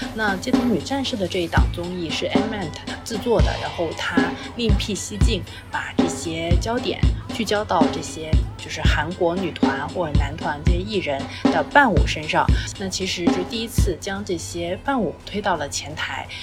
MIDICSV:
0, 0, Header, 1, 2, 480
1, 0, Start_track
1, 0, Tempo, 519481
1, 1456, Time_signature, 7, 3, 24, 8
1, 12866, End_track
2, 0, Start_track
2, 0, Title_t, "Drums"
2, 13, Note_on_c, 9, 38, 33
2, 13, Note_on_c, 9, 42, 64
2, 105, Note_off_c, 9, 38, 0
2, 105, Note_off_c, 9, 42, 0
2, 255, Note_on_c, 9, 38, 37
2, 255, Note_on_c, 9, 42, 60
2, 348, Note_off_c, 9, 38, 0
2, 348, Note_off_c, 9, 42, 0
2, 492, Note_on_c, 9, 38, 107
2, 492, Note_on_c, 9, 42, 82
2, 585, Note_off_c, 9, 38, 0
2, 585, Note_off_c, 9, 42, 0
2, 737, Note_on_c, 9, 42, 59
2, 829, Note_off_c, 9, 42, 0
2, 973, Note_on_c, 9, 42, 80
2, 1066, Note_off_c, 9, 42, 0
2, 1215, Note_on_c, 9, 42, 62
2, 1308, Note_off_c, 9, 42, 0
2, 1452, Note_on_c, 9, 42, 88
2, 1454, Note_on_c, 9, 36, 127
2, 1545, Note_off_c, 9, 42, 0
2, 1546, Note_off_c, 9, 36, 0
2, 1695, Note_on_c, 9, 42, 59
2, 1787, Note_off_c, 9, 42, 0
2, 1935, Note_on_c, 9, 38, 37
2, 1935, Note_on_c, 9, 42, 59
2, 2028, Note_off_c, 9, 38, 0
2, 2028, Note_off_c, 9, 42, 0
2, 2174, Note_on_c, 9, 38, 116
2, 2174, Note_on_c, 9, 42, 89
2, 2267, Note_off_c, 9, 38, 0
2, 2267, Note_off_c, 9, 42, 0
2, 2417, Note_on_c, 9, 42, 61
2, 2509, Note_off_c, 9, 42, 0
2, 2654, Note_on_c, 9, 38, 37
2, 2654, Note_on_c, 9, 42, 91
2, 2747, Note_off_c, 9, 38, 0
2, 2747, Note_off_c, 9, 42, 0
2, 2897, Note_on_c, 9, 38, 35
2, 2897, Note_on_c, 9, 42, 69
2, 2990, Note_off_c, 9, 38, 0
2, 2990, Note_off_c, 9, 42, 0
2, 3134, Note_on_c, 9, 49, 107
2, 3135, Note_on_c, 9, 36, 110
2, 3226, Note_off_c, 9, 49, 0
2, 3227, Note_off_c, 9, 36, 0
2, 3373, Note_on_c, 9, 42, 57
2, 3466, Note_off_c, 9, 42, 0
2, 3616, Note_on_c, 9, 42, 62
2, 3708, Note_off_c, 9, 42, 0
2, 3855, Note_on_c, 9, 38, 111
2, 3855, Note_on_c, 9, 42, 85
2, 3948, Note_off_c, 9, 38, 0
2, 3948, Note_off_c, 9, 42, 0
2, 4097, Note_on_c, 9, 42, 59
2, 4189, Note_off_c, 9, 42, 0
2, 4336, Note_on_c, 9, 36, 100
2, 4337, Note_on_c, 9, 38, 29
2, 4337, Note_on_c, 9, 42, 75
2, 4428, Note_off_c, 9, 36, 0
2, 4429, Note_off_c, 9, 38, 0
2, 4429, Note_off_c, 9, 42, 0
2, 4577, Note_on_c, 9, 42, 59
2, 4669, Note_off_c, 9, 42, 0
2, 4815, Note_on_c, 9, 36, 116
2, 4815, Note_on_c, 9, 42, 80
2, 4907, Note_off_c, 9, 36, 0
2, 4907, Note_off_c, 9, 42, 0
2, 5052, Note_on_c, 9, 42, 56
2, 5144, Note_off_c, 9, 42, 0
2, 5293, Note_on_c, 9, 42, 54
2, 5386, Note_off_c, 9, 42, 0
2, 5533, Note_on_c, 9, 38, 105
2, 5533, Note_on_c, 9, 42, 78
2, 5625, Note_off_c, 9, 38, 0
2, 5625, Note_off_c, 9, 42, 0
2, 5773, Note_on_c, 9, 42, 55
2, 5866, Note_off_c, 9, 42, 0
2, 6015, Note_on_c, 9, 42, 80
2, 6016, Note_on_c, 9, 36, 103
2, 6107, Note_off_c, 9, 42, 0
2, 6108, Note_off_c, 9, 36, 0
2, 6258, Note_on_c, 9, 38, 33
2, 6258, Note_on_c, 9, 42, 63
2, 6350, Note_off_c, 9, 38, 0
2, 6350, Note_off_c, 9, 42, 0
2, 6495, Note_on_c, 9, 42, 92
2, 6496, Note_on_c, 9, 36, 106
2, 6587, Note_off_c, 9, 42, 0
2, 6589, Note_off_c, 9, 36, 0
2, 6738, Note_on_c, 9, 38, 31
2, 6738, Note_on_c, 9, 42, 65
2, 6831, Note_off_c, 9, 38, 0
2, 6831, Note_off_c, 9, 42, 0
2, 6978, Note_on_c, 9, 42, 64
2, 7070, Note_off_c, 9, 42, 0
2, 7216, Note_on_c, 9, 38, 116
2, 7216, Note_on_c, 9, 42, 82
2, 7308, Note_off_c, 9, 38, 0
2, 7308, Note_off_c, 9, 42, 0
2, 7455, Note_on_c, 9, 42, 57
2, 7547, Note_off_c, 9, 42, 0
2, 7695, Note_on_c, 9, 42, 80
2, 7697, Note_on_c, 9, 36, 99
2, 7787, Note_off_c, 9, 42, 0
2, 7789, Note_off_c, 9, 36, 0
2, 7935, Note_on_c, 9, 42, 60
2, 8028, Note_off_c, 9, 42, 0
2, 8177, Note_on_c, 9, 36, 113
2, 8177, Note_on_c, 9, 42, 89
2, 8269, Note_off_c, 9, 36, 0
2, 8270, Note_off_c, 9, 42, 0
2, 8419, Note_on_c, 9, 42, 52
2, 8511, Note_off_c, 9, 42, 0
2, 8655, Note_on_c, 9, 38, 33
2, 8655, Note_on_c, 9, 42, 56
2, 8747, Note_off_c, 9, 38, 0
2, 8747, Note_off_c, 9, 42, 0
2, 8896, Note_on_c, 9, 38, 106
2, 8896, Note_on_c, 9, 42, 78
2, 8988, Note_off_c, 9, 38, 0
2, 8988, Note_off_c, 9, 42, 0
2, 9135, Note_on_c, 9, 42, 59
2, 9227, Note_off_c, 9, 42, 0
2, 9376, Note_on_c, 9, 42, 75
2, 9377, Note_on_c, 9, 36, 97
2, 9468, Note_off_c, 9, 42, 0
2, 9469, Note_off_c, 9, 36, 0
2, 9618, Note_on_c, 9, 38, 32
2, 9618, Note_on_c, 9, 42, 60
2, 9710, Note_off_c, 9, 38, 0
2, 9710, Note_off_c, 9, 42, 0
2, 9856, Note_on_c, 9, 36, 110
2, 9856, Note_on_c, 9, 42, 80
2, 9949, Note_off_c, 9, 36, 0
2, 9949, Note_off_c, 9, 42, 0
2, 10101, Note_on_c, 9, 42, 58
2, 10193, Note_off_c, 9, 42, 0
2, 10342, Note_on_c, 9, 38, 34
2, 10342, Note_on_c, 9, 42, 65
2, 10434, Note_off_c, 9, 38, 0
2, 10434, Note_off_c, 9, 42, 0
2, 10579, Note_on_c, 9, 38, 106
2, 10579, Note_on_c, 9, 42, 82
2, 10671, Note_off_c, 9, 38, 0
2, 10671, Note_off_c, 9, 42, 0
2, 10821, Note_on_c, 9, 42, 59
2, 10914, Note_off_c, 9, 42, 0
2, 11059, Note_on_c, 9, 36, 104
2, 11062, Note_on_c, 9, 42, 82
2, 11151, Note_off_c, 9, 36, 0
2, 11155, Note_off_c, 9, 42, 0
2, 11300, Note_on_c, 9, 42, 70
2, 11392, Note_off_c, 9, 42, 0
2, 11536, Note_on_c, 9, 42, 88
2, 11537, Note_on_c, 9, 36, 109
2, 11629, Note_off_c, 9, 42, 0
2, 11630, Note_off_c, 9, 36, 0
2, 11782, Note_on_c, 9, 42, 62
2, 11875, Note_off_c, 9, 42, 0
2, 12022, Note_on_c, 9, 42, 70
2, 12115, Note_off_c, 9, 42, 0
2, 12261, Note_on_c, 9, 38, 114
2, 12261, Note_on_c, 9, 42, 86
2, 12353, Note_off_c, 9, 38, 0
2, 12353, Note_off_c, 9, 42, 0
2, 12499, Note_on_c, 9, 42, 63
2, 12592, Note_off_c, 9, 42, 0
2, 12735, Note_on_c, 9, 36, 98
2, 12737, Note_on_c, 9, 42, 83
2, 12828, Note_off_c, 9, 36, 0
2, 12829, Note_off_c, 9, 42, 0
2, 12866, End_track
0, 0, End_of_file